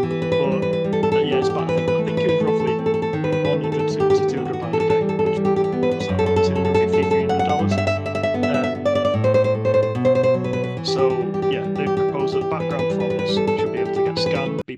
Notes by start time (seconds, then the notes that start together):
0.03 E3
0.10 B4
0.22 B4
0.32 B4
0.44 G3
0.52 B4
0.62 B4
0.73 B4
0.84 G3
0.93 A4
1.03 A4
1.12 A4
1.23 B3
1.32 G4
1.42 G4
1.50 G4
1.58 E3
1.69 B4
1.78 B4
1.88 B4
1.98 A3
2.08 B4
2.17 B4
2.28 B4
2.40 A3
2.47 A4
2.59 A4
2.67 A4
2.78 C4
2.86 A4
2.94 A4
3.02 A4
3.13 D#3
3.24 B4
3.32 B4
3.45 B4
3.53 A3
3.64 A4
3.72 A4
3.79 A4
3.90 A3
4.00 G4
4.10 G4
4.18 G4
4.28 B3
4.37 F#4
4.45 F#4
4.53 F#4
4.62 E3
4.73 A4
4.80 A4
4.90 A4
5.01 G3
5.09 A4
5.19 A4
5.26 A4
5.36 G3
5.45 G4
5.56 G4
5.64 G4
5.72 B3
5.83 B4
5.91 B4
6.00 B4
6.09 F#2
6.19 A4
6.26 A4
6.36 A4
6.46 F#3
6.56 A4
6.65 A4
6.75 A4
6.83 A3
6.93 A4
7.03 A4
7.11 A4
7.19 A3
7.29 F#5
7.39 F#5
7.49 F#5
7.59 G2
7.71 E5
7.78 E5
7.87 E5
7.96 D3
8.06 E5
8.15 E5
8.23 E5
8.34 B3
8.43 E5
8.54 E5
8.64 E5
8.75 B3
8.86 D5
8.95 D5
9.05 D5
9.14 A2
9.24 C5
9.34 C5
9.44 C5
9.54 A3
9.65 C5
9.74 C5
9.83 C5
9.95 B2
10.05 C5
10.15 C5
10.23 C5
10.34 F#3
10.44 B4
10.53 B4
10.64 B4
10.77 E3
10.88 G4
10.99 G4
11.10 G4
11.21 G3
11.34 G4
11.42 G4
11.53 G4
11.64 G3
11.76 G4
11.86 G4
11.97 G4
12.08 E4
12.19 G4
12.32 G4
12.41 G4
12.51 E3
12.60 B4
12.71 B4
12.79 B4
12.90 G3
13.00 B4
13.10 B4
13.19 B4
13.28 G3
13.36 A4
13.47 A4
13.58 A4
13.66 E4
13.77 G4
13.85 G4
13.96 G4
14.06 E3
14.17 B4
14.26 B4
14.35 B4
14.46 A3
14.58 B4